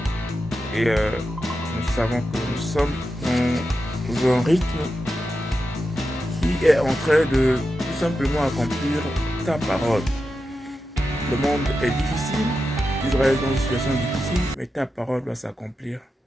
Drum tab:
CC |----------------|----------------|----------------|----------------|
HH |x-x-x-x-x-x-x-x-|x-x-x-x-x-x-x-x-|x-x-x-x-x-x-x-x-|x-x-x-x-x-x-x-x-|
SD |----o-------o---|----o-------o---|----o-------o---|----o-------o---|
BD |o-------o-------|o-------o-------|o-------o-------|o-------o-------|

CC |----------------|--------x-------|----------------|--------------x-|
HH |x-x-x-x-x-x-x-x-|x-x-x-x---------|o-o-o-o-o-o-o-o-|o-o-o-o-o-o-o---|
SD |----o-------o---|----o--o--------|----o--o----o---|----o--o----o---|
BD |o-------o-------|o-------o-------|o-----o--o------|o--o---o------o-|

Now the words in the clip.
Et euh, nous savons que nous sommes dans un rythme qui est en train de tout simplement accomplir ta parole. Le monde est difficile, Israël est dans une situation difficile, mais ta parole doit s'accomplir.